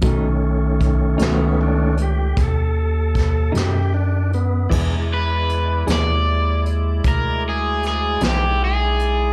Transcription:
<<
  \new Staff \with { instrumentName = "Overdriven electric guitar" } { \time 12/8 \key e \mixolydian \tempo 4. = 51 r1. | r8 b'4 d''4 r8 ais'8 gis'8 gis'8 g'8 gis'4 | }
  \new Staff \with { instrumentName = "Tonewheel organ" } { \time 12/8 \key e \mixolydian r4. b8 d'8 g'8 <gis' a'>4. g'8 d'8 b8 | <gis e' d''>1. | }
  \new Staff \with { instrumentName = "Tonewheel organ" } { \time 12/8 \key e \mixolydian <dis a cis'>2 <dis a cis'>8 r2. r8 | r1. | }
  \new Staff \with { instrumentName = "Clean electric guitar" } { \time 12/8 \key e \mixolydian <b, fis a dis'>8 r4 <b, fis a dis'>8 r2 r8 <b, fis a dis'>8 r4 | <e b d' gis'>8 r4 <e b d' gis'>8 r2 r8 <e b d' gis'>8 r4 | }
  \new Staff \with { instrumentName = "Analog synth bass" } { \clef bass \time 12/8 \key e \mixolydian b,,4. cis,4. dis,4. fis,4. | e,4. dis,4. d,4. b,,4. | }
  \new DrumStaff \with { instrumentName = "Drums" } \drummode { \time 12/8 <hh bd>4 <hh bd>8 <hh sn>4 hh8 <hh bd>4 <hh bd sn>8 <hh sn>4 hh8 | <cymc bd>4 hh8 <hh sn>4 hh8 <hh bd>4 <hh sn>8 <hh sn>4 hh8 | }
>>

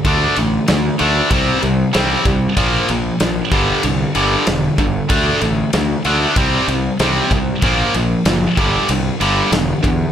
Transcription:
<<
  \new Staff \with { instrumentName = "Distorted electric guitar" } { \clef bass \time 4/4 \key g \major \tempo 4 = 95 <d a d'>8 <d a>8 <d a>8 <d a d'>8 <c g c'>8 <c g>8 <c g c'>8 <c g>8 | <bes, f bes>8 <bes, f>8 <bes, f>8 <g, d g>8 <g, d>8 <g, d g>8 <g, d>8 <g, d>8 | <d a d'>8 <d a>8 <d a>8 <d a d'>8 <c g c'>8 <c g>8 <c g c'>8 <c g>8 | <bes, f bes>8 <bes, f>8 <bes, f>8 <g, d g>8 <g, d>8 <g, d g>8 <g, d>8 <g, d>8 | }
  \new Staff \with { instrumentName = "Fingered electric bass" } { \clef bass \time 4/4 \key g \major d,8 a,,8 d,8 d,8 c,8 c,8 c,8 c,8 | bes,,8 bes,,8 bes,,8 g,,8 c,8 g,,8 e,,8 g,,8 | d,8 a,,8 d,8 d,8 c,8 c,8 c,8 c,8 | bes,,8 bes,,8 fis,,8 g,,8 c,8 g,,8 e,,8 e,8 | }
  \new DrumStaff \with { instrumentName = "Drums" } \drummode { \time 4/4 <bd cymr>8 cymr8 <cymr sn>8 cymr8 <bd cymr>8 cymr8 <cymr sn>8 <bd cymr>8 | <bd cymr>8 cymr8 <cymr sn>8 <bd cymr>8 cymr8 cymr8 <cymr sn>8 <bd cymr>8 | <bd cymr>8 cymr8 <cymr sn>8 cymr8 <bd cymr>8 cymr8 <cymr sn>8 <bd cymr>8 | <bd cymr>8 cymr8 <cymr sn>8 <bd cymr>8 cymr8 cymr8 <cymr sn>8 <bd cymr>8 | }
>>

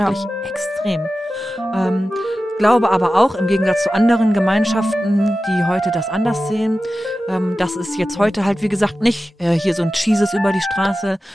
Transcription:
\new Staff \with { instrumentName = "Clarinet" } { \time 3/4 \key g \minor \tempo 4 = 115 g8 c''8 d''8 ees''8 d''8 c''8 | bes8 a'8 g'16 bes'16 a'8 g'8 bes'8 | \key d \minor bes'8 c''8 d''8 f''8 e''8 d''8 | a8 d''8 e''8 g''8 f''8 e''8 |
d8 a'8 bes'8 c''16 bes'16 a'8 e'8 | d'8 f8 d4. r8 | d''8 e''8 f''8 a''8 g''8 f''8 | }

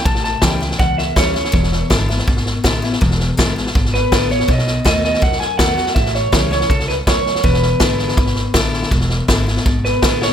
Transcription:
<<
  \new Staff \with { instrumentName = "Clean electric guitar" } { \time 4/4 \key e \mixolydian \tempo 4 = 163 a''8 a''8 g''4 fis''8 e''8 cis''4~ | cis''4 r2. | r2 r8 b'4 cis''8 | dis''4 dis''8 dis''8 fis''8 gis''8 fis''4 |
e''8 cis''4 cis''8 a'8 b'8 cis''4 | b'1~ | b'2~ b'8 b'4 cis''8 | }
  \new Staff \with { instrumentName = "Steel-string acoustic guitar" } { \time 4/4 \key e \mixolydian << { r4 <e g cis' e'>8 <cis' e'>8 r4 <e g cis' e'>8 <cis' e'>8 | r4 <d gis b e'>8 <b e'>8 r4 <d gis b e'>8 <b e'>8 | r4 <d gis b e'>8 <b e'>8 r4 <d gis b e'>8 <b e'>8 | r4 <dis a b fis'>4 r4 <dis a b fis'>8 <b fis'>8 |
r4 <e g cis' e'>8 e'8 r2 | r4 <d gis b e'>4 r4 <d gis b e'>4 | r4 <d gis b e'>8 <b e'>8 r4 <d gis b e'>4 | } \\ { a,2 e,2 | e,2 b,2 | e,2 b,2 | b,2 fis,2 |
a,2 g,4 fis,4 | e,2 b,2 | e,2 b,2 | } >> }
  \new Staff \with { instrumentName = "Upright bass" } { \clef bass \time 4/4 \key e \mixolydian a,,4 cis,4 cis,4 d,4 | e,,4 gis,,4 gis,,4 a,,4 | e,,4 gis,,4 gis,,4 a,,4 | b,,4 dis,4 dis,4 e,4 |
a,,4 cis,4 cis,4 d,4 | e,,4 gis,,4 gis,,4 a,,4 | e,,4 gis,,4 gis,,4 a,,4 | }
  \new DrumStaff \with { instrumentName = "Drums" } \drummode { \time 4/4 <bd sn>16 sn16 sn8 <hhp bd sn>8 sn16 sn16 <bd sn>8 sn8 <hhp bd sn>8 sn16 sn16 | <bd sn>16 sn16 sn8 <hhp bd sn>8 sn16 sn16 <bd sn>16 sn16 sn8 <hhp bd sn>8 sn16 sn16 | <bd sn>16 sn16 sn8 <hhp bd sn>8 sn16 sn16 <bd sn>16 sn16 sn8 <hhp bd sn>8 sn16 sn16 | <bd sn>16 sn16 sn8 <hhp bd sn>8 sn16 sn16 <bd sn>16 sn16 sn8 <hhp bd sn>8 sn16 sn16 |
<bd sn>16 sn16 sn8 <hhp bd sn>8 sn16 sn16 <bd sn>16 sn16 sn8 <hhp bd sn>8 sn16 sn16 | <bd sn>16 sn16 sn8 <hhp bd sn>8 sn16 sn16 <bd sn>16 sn16 sn8 <hhp bd sn>8 sn16 sn16 | <bd sn>16 sn16 sn8 <hhp bd sn>8 sn16 sn16 <bd sn>8 sn8 <hhp bd sn>8 sn8 | }
>>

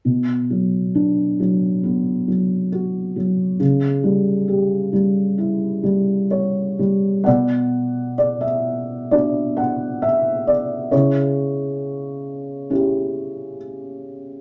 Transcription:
<<
  \new Staff \with { instrumentName = "Felt piano" } { \time 4/4 \key b \minor \tempo 4 = 67 << { r1 | r1 | fis''4 d''16 e''8. d''8 fis''8 e''8 d''8 | cis''2. r4 | } \\ { r1 | r1 | d''2 r2 | e'2. r4 | } >> }
  \new Staff \with { instrumentName = "Felt piano" } { \time 4/4 \key b \minor b,8 fis8 d'8 fis8 b8 fis8 fis'8 fis8 | cis8 g8 g'8 g8 e'8 g8 cis''8 g8 | b,2 <b d' fis'>2 | cis2 <cis' e' g'>2 | }
>>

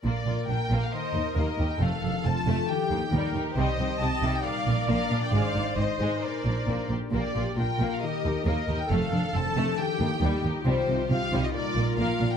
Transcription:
<<
  \new Staff \with { instrumentName = "Violin section" } { \time 4/4 \key bes \major \tempo 4 = 136 d''4 g''8. f''16 ees''4 ees''8. g''16 | f''4 a''4 g''4. r8 | ees''4 a''8. g''16 f''4 f''8. g''16 | f''4 ees''4 d''4. r8 |
d''4 g''8. f''16 ees''4 ees''8. g''16 | f''4 a''4 g''4. r8 | c''4 f''8. ees''16 d''4 f''8. g''16 | }
  \new Staff \with { instrumentName = "Viola section" } { \time 4/4 \key bes \major r2 c''4 bes'4 | a'4 f'4 g'4 bes'4 | c''4 ees''4 d''2~ | d''4 c''4 bes'4. r8 |
g'4 f'4 g'4 bes'4 | a'2 g'2 | f'1 | }
  \new Staff \with { instrumentName = "Harp" } { \time 4/4 \key bes \major bes,8 bes8 f'8 bes'8 ees8 ees'8 g'8 bes'8 | f8 d'8 f'8 a'8 ees8 ees'8 bes'8 g'8 | c8 g8 ees'8 c''8 bes,8 bes8 d'8 d''8 | aes,8 c'8 ees'8 c''8 bes,8 d'8 g'8 bes'8 |
bes,8 bes8 f'8 bes'8 ees8 ees'8 g'8 bes'8 | f8 d'8 c''8 a'8 ees8 ees'8 ees''8 g'8 | c8 g8 ees'8 ees''8 bes,8 bes8 f'8 d''8 | }
  \new Staff \with { instrumentName = "Violin section" } { \time 4/4 \key bes \major << { bes'1 | a'2 g'2~ | g'2 bes'2 | c''2.~ c''8 r8 |
bes'1 | a'2 g'2~ | g'2 bes'2 | } \\ { bes8 f'8 d'8 bes8 r8 ees'8 bes8 g'8 | a8 d'8 c'8 a8 r8 bes8 g8 ees'8 | g8 ees'8 c'8 g8 r8 bes8 bes8 d'8 | aes8 ees'8 c'8 aes8 r8 d'8 bes8 g'8 |
bes8 f'8 d'8 bes8 r8 ees'8 bes8 g'8 | a8 d'8 c'8 a8 r8 bes8 g8 ees'8 | g8 ees'8 c'8 g8 r8 bes8 bes8 d'8 | } >> }
  \new Staff \with { instrumentName = "Cello section" } { \clef bass \time 4/4 \key bes \major bes,8 bes,8 bes,8 bes,8 r8 ees,8 ees,8 ees,8 | f,8 f,8 f,8 f,8 r8 ees,8 ees,8 ees,8 | c8 c8 c8 c8 r8 bes,8 bes,8 bes,8 | aes,8 aes,8 aes,8 aes,8 r8 bes,8 bes,8 bes,8 |
bes,8 bes,8 bes,8 bes,8 r8 ees,8 ees,8 ees,8 | f,8 f,8 f,8 f,8 r8 ees,8 ees,8 ees,8 | c8 c8 c8 c8 r8 bes,8 bes,8 bes,8 | }
  \new Staff \with { instrumentName = "Double bass section" } { \clef bass \time 4/4 \key bes \major bes,,8 bes,,8 bes,,8 bes,,8 r8 ees,8 ees,8 ees,8 | f,,8 f,,8 f,,8 f,,8 r8 ees,8 ees,8 ees,8 | c,8 c,8 c,8 c,8 r8 bes,,8 bes,,8 bes,,8 | aes,,8 aes,,8 aes,,8 aes,,8 r8 bes,,8 bes,,8 bes,,8 |
bes,,8 bes,,8 bes,,8 bes,,8 r8 ees,8 ees,8 ees,8 | f,,8 f,,8 f,,8 f,,8 r8 ees,8 ees,8 ees,8 | c,8 c,8 c,8 c,8 r8 bes,,8 bes,,8 bes,,8 | }
>>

